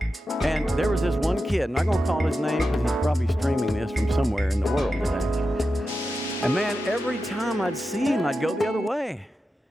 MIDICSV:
0, 0, Header, 1, 7, 480
1, 0, Start_track
1, 0, Key_signature, 3, "minor"
1, 0, Tempo, 545455
1, 1322, Time_signature, 4, 2, 24, 8
1, 7811, End_track
2, 0, Start_track
2, 0, Title_t, "Nylon-string guitar"
2, 0, Program_c, 0, 24
2, 5655, Note_on_c, 0, 68, 89
2, 6573, Note_off_c, 0, 68, 0
2, 7094, Note_on_c, 0, 64, 85
2, 7535, Note_off_c, 0, 64, 0
2, 7574, Note_on_c, 0, 69, 91
2, 7811, Note_off_c, 0, 69, 0
2, 7811, End_track
3, 0, Start_track
3, 0, Title_t, "Analog synth pad"
3, 0, Program_c, 1, 89
3, 5164, Note_on_c, 1, 64, 68
3, 5166, Note_on_c, 1, 57, 66
3, 5166, Note_on_c, 1, 66, 63
3, 5166, Note_on_c, 1, 71, 74
3, 5166, Note_on_c, 1, 80, 66
3, 7064, Note_off_c, 1, 64, 0
3, 7065, Note_off_c, 1, 66, 0
3, 7082, Note_on_c, 1, 61, 65
3, 7811, Note_off_c, 1, 57, 0
3, 7811, Note_off_c, 1, 61, 0
3, 7811, Note_off_c, 1, 71, 0
3, 7811, Note_off_c, 1, 80, 0
3, 7811, End_track
4, 0, Start_track
4, 0, Title_t, "Tine electric piano"
4, 0, Program_c, 2, 4
4, 235, Note_on_c, 2, 57, 80
4, 245, Note_on_c, 2, 59, 76
4, 253, Note_on_c, 2, 61, 81
4, 261, Note_on_c, 2, 64, 82
4, 270, Note_on_c, 2, 69, 92
4, 552, Note_off_c, 2, 57, 0
4, 563, Note_on_c, 2, 57, 92
4, 571, Note_off_c, 2, 59, 0
4, 575, Note_off_c, 2, 61, 0
4, 579, Note_off_c, 2, 64, 0
4, 581, Note_on_c, 2, 59, 83
4, 583, Note_off_c, 2, 69, 0
4, 597, Note_on_c, 2, 61, 84
4, 617, Note_on_c, 2, 64, 84
4, 633, Note_on_c, 2, 68, 103
4, 1289, Note_off_c, 2, 57, 0
4, 1299, Note_off_c, 2, 59, 0
4, 1307, Note_off_c, 2, 61, 0
4, 1316, Note_off_c, 2, 64, 0
4, 1325, Note_off_c, 2, 68, 0
4, 1678, Note_on_c, 2, 57, 91
4, 1686, Note_on_c, 2, 59, 81
4, 1694, Note_on_c, 2, 62, 88
4, 1702, Note_on_c, 2, 64, 83
4, 1712, Note_on_c, 2, 66, 104
4, 2135, Note_off_c, 2, 57, 0
4, 2139, Note_off_c, 2, 59, 0
4, 2143, Note_off_c, 2, 62, 0
4, 2147, Note_off_c, 2, 64, 0
4, 2152, Note_off_c, 2, 66, 0
4, 2158, Note_on_c, 2, 57, 89
4, 2166, Note_on_c, 2, 59, 76
4, 2176, Note_on_c, 2, 62, 78
4, 2185, Note_on_c, 2, 64, 78
4, 2192, Note_on_c, 2, 66, 92
4, 2487, Note_off_c, 2, 57, 0
4, 2492, Note_off_c, 2, 59, 0
4, 2496, Note_off_c, 2, 62, 0
4, 2501, Note_off_c, 2, 64, 0
4, 2504, Note_off_c, 2, 66, 0
4, 2505, Note_on_c, 2, 57, 102
4, 2514, Note_on_c, 2, 59, 94
4, 2522, Note_on_c, 2, 62, 84
4, 2532, Note_on_c, 2, 64, 92
4, 2539, Note_on_c, 2, 69, 105
4, 2650, Note_off_c, 2, 57, 0
4, 2654, Note_off_c, 2, 59, 0
4, 2658, Note_off_c, 2, 62, 0
4, 2663, Note_off_c, 2, 64, 0
4, 2667, Note_off_c, 2, 69, 0
4, 2965, Note_on_c, 2, 56, 79
4, 2983, Note_on_c, 2, 59, 77
4, 3001, Note_on_c, 2, 61, 77
4, 3019, Note_on_c, 2, 64, 71
4, 3036, Note_on_c, 2, 68, 86
4, 3565, Note_off_c, 2, 56, 0
4, 3574, Note_off_c, 2, 59, 0
4, 3583, Note_off_c, 2, 61, 0
4, 3592, Note_off_c, 2, 64, 0
4, 3598, Note_on_c, 2, 56, 83
4, 3601, Note_off_c, 2, 68, 0
4, 3607, Note_on_c, 2, 59, 81
4, 3616, Note_on_c, 2, 61, 74
4, 3626, Note_on_c, 2, 64, 76
4, 3634, Note_on_c, 2, 68, 96
4, 3674, Note_off_c, 2, 56, 0
4, 3679, Note_off_c, 2, 59, 0
4, 3683, Note_off_c, 2, 61, 0
4, 3688, Note_off_c, 2, 64, 0
4, 3692, Note_off_c, 2, 68, 0
4, 4078, Note_on_c, 2, 56, 83
4, 4088, Note_on_c, 2, 59, 78
4, 4097, Note_on_c, 2, 61, 78
4, 4105, Note_on_c, 2, 64, 81
4, 4114, Note_on_c, 2, 71, 95
4, 4396, Note_off_c, 2, 56, 0
4, 4407, Note_on_c, 2, 56, 92
4, 4412, Note_off_c, 2, 59, 0
4, 4417, Note_off_c, 2, 61, 0
4, 4421, Note_off_c, 2, 64, 0
4, 4424, Note_on_c, 2, 59, 87
4, 4425, Note_off_c, 2, 71, 0
4, 4442, Note_on_c, 2, 61, 88
4, 4458, Note_on_c, 2, 64, 87
4, 4475, Note_on_c, 2, 68, 100
4, 5127, Note_on_c, 2, 42, 64
4, 5131, Note_off_c, 2, 56, 0
4, 5140, Note_off_c, 2, 59, 0
4, 5142, Note_on_c, 2, 57, 56
4, 5149, Note_off_c, 2, 61, 0
4, 5156, Note_on_c, 2, 59, 54
4, 5157, Note_off_c, 2, 64, 0
4, 5166, Note_off_c, 2, 68, 0
4, 5169, Note_on_c, 2, 61, 58
4, 5182, Note_on_c, 2, 64, 57
4, 5197, Note_on_c, 2, 68, 67
4, 7039, Note_off_c, 2, 42, 0
4, 7039, Note_off_c, 2, 57, 0
4, 7050, Note_on_c, 2, 57, 61
4, 7053, Note_off_c, 2, 59, 0
4, 7060, Note_off_c, 2, 61, 0
4, 7066, Note_off_c, 2, 64, 0
4, 7067, Note_on_c, 2, 59, 56
4, 7074, Note_off_c, 2, 68, 0
4, 7084, Note_on_c, 2, 61, 59
4, 7101, Note_on_c, 2, 64, 58
4, 7119, Note_on_c, 2, 80, 67
4, 7811, Note_off_c, 2, 57, 0
4, 7811, Note_off_c, 2, 59, 0
4, 7811, Note_off_c, 2, 61, 0
4, 7811, Note_off_c, 2, 64, 0
4, 7811, Note_off_c, 2, 80, 0
4, 7811, End_track
5, 0, Start_track
5, 0, Title_t, "Analog synth bass"
5, 0, Program_c, 3, 38
5, 9, Note_on_c, 3, 33, 89
5, 87, Note_off_c, 3, 33, 0
5, 358, Note_on_c, 3, 28, 84
5, 670, Note_off_c, 3, 28, 0
5, 730, Note_on_c, 3, 33, 94
5, 1029, Note_off_c, 3, 33, 0
5, 1079, Note_on_c, 3, 33, 91
5, 1175, Note_off_c, 3, 33, 0
5, 1557, Note_on_c, 3, 40, 98
5, 1870, Note_off_c, 3, 40, 0
5, 1934, Note_on_c, 3, 40, 95
5, 2009, Note_off_c, 3, 40, 0
5, 2277, Note_on_c, 3, 35, 89
5, 2590, Note_off_c, 3, 35, 0
5, 2653, Note_on_c, 3, 40, 95
5, 2950, Note_off_c, 3, 40, 0
5, 3000, Note_on_c, 3, 40, 84
5, 3095, Note_off_c, 3, 40, 0
5, 3481, Note_on_c, 3, 37, 97
5, 3792, Note_off_c, 3, 37, 0
5, 3856, Note_on_c, 3, 37, 96
5, 4201, Note_on_c, 3, 32, 89
5, 4215, Note_off_c, 3, 37, 0
5, 4512, Note_off_c, 3, 32, 0
5, 4576, Note_on_c, 3, 32, 91
5, 4871, Note_off_c, 3, 32, 0
5, 4921, Note_on_c, 3, 37, 95
5, 5099, Note_off_c, 3, 37, 0
5, 7811, End_track
6, 0, Start_track
6, 0, Title_t, "Downlifter"
6, 0, Program_c, 4, 103
6, 5161, Note_on_c, 4, 60, 55
6, 7811, Note_off_c, 4, 60, 0
6, 7811, End_track
7, 0, Start_track
7, 0, Title_t, "Drums"
7, 10, Note_on_c, 9, 75, 56
7, 98, Note_off_c, 9, 75, 0
7, 126, Note_on_c, 9, 82, 83
7, 214, Note_off_c, 9, 82, 0
7, 263, Note_on_c, 9, 82, 61
7, 351, Note_off_c, 9, 82, 0
7, 356, Note_on_c, 9, 37, 65
7, 357, Note_on_c, 9, 36, 59
7, 361, Note_on_c, 9, 60, 45
7, 368, Note_on_c, 9, 82, 47
7, 444, Note_off_c, 9, 37, 0
7, 445, Note_off_c, 9, 36, 0
7, 449, Note_off_c, 9, 60, 0
7, 456, Note_off_c, 9, 82, 0
7, 494, Note_on_c, 9, 75, 72
7, 582, Note_off_c, 9, 75, 0
7, 597, Note_on_c, 9, 36, 92
7, 605, Note_on_c, 9, 82, 88
7, 685, Note_off_c, 9, 36, 0
7, 693, Note_off_c, 9, 82, 0
7, 731, Note_on_c, 9, 60, 63
7, 740, Note_on_c, 9, 82, 50
7, 819, Note_off_c, 9, 60, 0
7, 828, Note_off_c, 9, 82, 0
7, 852, Note_on_c, 9, 82, 54
7, 940, Note_off_c, 9, 82, 0
7, 1082, Note_on_c, 9, 82, 91
7, 1170, Note_off_c, 9, 82, 0
7, 1205, Note_on_c, 9, 60, 49
7, 1215, Note_on_c, 9, 82, 57
7, 1293, Note_off_c, 9, 60, 0
7, 1303, Note_off_c, 9, 82, 0
7, 1318, Note_on_c, 9, 36, 117
7, 1325, Note_on_c, 9, 82, 45
7, 1406, Note_off_c, 9, 36, 0
7, 1413, Note_off_c, 9, 82, 0
7, 1553, Note_on_c, 9, 75, 59
7, 1558, Note_on_c, 9, 60, 74
7, 1568, Note_on_c, 9, 82, 74
7, 1641, Note_off_c, 9, 75, 0
7, 1646, Note_off_c, 9, 60, 0
7, 1656, Note_off_c, 9, 82, 0
7, 1692, Note_on_c, 9, 36, 101
7, 1699, Note_on_c, 9, 82, 53
7, 1780, Note_off_c, 9, 36, 0
7, 1787, Note_off_c, 9, 82, 0
7, 1807, Note_on_c, 9, 82, 46
7, 1895, Note_off_c, 9, 82, 0
7, 1937, Note_on_c, 9, 75, 57
7, 2025, Note_off_c, 9, 75, 0
7, 2035, Note_on_c, 9, 60, 52
7, 2050, Note_on_c, 9, 82, 82
7, 2123, Note_off_c, 9, 60, 0
7, 2138, Note_off_c, 9, 82, 0
7, 2185, Note_on_c, 9, 82, 57
7, 2273, Note_off_c, 9, 82, 0
7, 2287, Note_on_c, 9, 75, 60
7, 2290, Note_on_c, 9, 37, 75
7, 2297, Note_on_c, 9, 82, 44
7, 2375, Note_off_c, 9, 75, 0
7, 2378, Note_off_c, 9, 37, 0
7, 2385, Note_off_c, 9, 82, 0
7, 2410, Note_on_c, 9, 60, 80
7, 2498, Note_off_c, 9, 60, 0
7, 2529, Note_on_c, 9, 82, 85
7, 2617, Note_off_c, 9, 82, 0
7, 2666, Note_on_c, 9, 82, 53
7, 2754, Note_off_c, 9, 82, 0
7, 2771, Note_on_c, 9, 82, 54
7, 2859, Note_off_c, 9, 82, 0
7, 2894, Note_on_c, 9, 36, 93
7, 2899, Note_on_c, 9, 60, 47
7, 2982, Note_off_c, 9, 36, 0
7, 2987, Note_off_c, 9, 60, 0
7, 3008, Note_on_c, 9, 82, 88
7, 3096, Note_off_c, 9, 82, 0
7, 3152, Note_on_c, 9, 82, 57
7, 3240, Note_off_c, 9, 82, 0
7, 3240, Note_on_c, 9, 36, 120
7, 3243, Note_on_c, 9, 60, 74
7, 3253, Note_on_c, 9, 82, 49
7, 3328, Note_off_c, 9, 36, 0
7, 3331, Note_off_c, 9, 60, 0
7, 3341, Note_off_c, 9, 82, 0
7, 3486, Note_on_c, 9, 75, 62
7, 3494, Note_on_c, 9, 82, 76
7, 3574, Note_off_c, 9, 75, 0
7, 3582, Note_off_c, 9, 82, 0
7, 3615, Note_on_c, 9, 36, 101
7, 3621, Note_on_c, 9, 82, 54
7, 3703, Note_off_c, 9, 36, 0
7, 3709, Note_off_c, 9, 82, 0
7, 3723, Note_on_c, 9, 60, 46
7, 3734, Note_on_c, 9, 82, 53
7, 3811, Note_off_c, 9, 60, 0
7, 3822, Note_off_c, 9, 82, 0
7, 3853, Note_on_c, 9, 75, 67
7, 3941, Note_off_c, 9, 75, 0
7, 3966, Note_on_c, 9, 82, 77
7, 4054, Note_off_c, 9, 82, 0
7, 4097, Note_on_c, 9, 60, 79
7, 4102, Note_on_c, 9, 82, 65
7, 4185, Note_off_c, 9, 60, 0
7, 4190, Note_off_c, 9, 82, 0
7, 4199, Note_on_c, 9, 37, 81
7, 4201, Note_on_c, 9, 36, 56
7, 4204, Note_on_c, 9, 82, 49
7, 4287, Note_off_c, 9, 37, 0
7, 4289, Note_off_c, 9, 36, 0
7, 4292, Note_off_c, 9, 82, 0
7, 4333, Note_on_c, 9, 75, 71
7, 4421, Note_off_c, 9, 75, 0
7, 4440, Note_on_c, 9, 36, 90
7, 4447, Note_on_c, 9, 82, 90
7, 4528, Note_off_c, 9, 36, 0
7, 4535, Note_off_c, 9, 82, 0
7, 4575, Note_on_c, 9, 60, 48
7, 4582, Note_on_c, 9, 82, 55
7, 4663, Note_off_c, 9, 60, 0
7, 4670, Note_off_c, 9, 82, 0
7, 4691, Note_on_c, 9, 82, 55
7, 4779, Note_off_c, 9, 82, 0
7, 4925, Note_on_c, 9, 60, 72
7, 4928, Note_on_c, 9, 82, 85
7, 5013, Note_off_c, 9, 60, 0
7, 5016, Note_off_c, 9, 82, 0
7, 5060, Note_on_c, 9, 82, 55
7, 5148, Note_off_c, 9, 82, 0
7, 5169, Note_on_c, 9, 82, 40
7, 5257, Note_off_c, 9, 82, 0
7, 5410, Note_on_c, 9, 82, 64
7, 5498, Note_off_c, 9, 82, 0
7, 5539, Note_on_c, 9, 60, 33
7, 5541, Note_on_c, 9, 82, 49
7, 5627, Note_off_c, 9, 60, 0
7, 5629, Note_off_c, 9, 82, 0
7, 5658, Note_on_c, 9, 82, 41
7, 5746, Note_off_c, 9, 82, 0
7, 5885, Note_on_c, 9, 60, 68
7, 5894, Note_on_c, 9, 82, 69
7, 5973, Note_off_c, 9, 60, 0
7, 5982, Note_off_c, 9, 82, 0
7, 6024, Note_on_c, 9, 82, 45
7, 6112, Note_off_c, 9, 82, 0
7, 6134, Note_on_c, 9, 82, 39
7, 6222, Note_off_c, 9, 82, 0
7, 6360, Note_on_c, 9, 60, 43
7, 6371, Note_on_c, 9, 82, 82
7, 6448, Note_off_c, 9, 60, 0
7, 6459, Note_off_c, 9, 82, 0
7, 6510, Note_on_c, 9, 82, 44
7, 6598, Note_off_c, 9, 82, 0
7, 6605, Note_on_c, 9, 82, 39
7, 6693, Note_off_c, 9, 82, 0
7, 6737, Note_on_c, 9, 60, 59
7, 6825, Note_off_c, 9, 60, 0
7, 6847, Note_on_c, 9, 82, 71
7, 6935, Note_off_c, 9, 82, 0
7, 6986, Note_on_c, 9, 82, 50
7, 7074, Note_off_c, 9, 82, 0
7, 7083, Note_on_c, 9, 82, 46
7, 7171, Note_off_c, 9, 82, 0
7, 7213, Note_on_c, 9, 60, 51
7, 7301, Note_off_c, 9, 60, 0
7, 7327, Note_on_c, 9, 82, 75
7, 7415, Note_off_c, 9, 82, 0
7, 7467, Note_on_c, 9, 82, 47
7, 7555, Note_off_c, 9, 82, 0
7, 7568, Note_on_c, 9, 82, 46
7, 7572, Note_on_c, 9, 60, 74
7, 7656, Note_off_c, 9, 82, 0
7, 7660, Note_off_c, 9, 60, 0
7, 7811, End_track
0, 0, End_of_file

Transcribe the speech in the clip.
And there was this one kid, I'm not going to call his name because he's probably streaming this from somewhere in the world today. and man, every time I'd see him, I'd go the other way.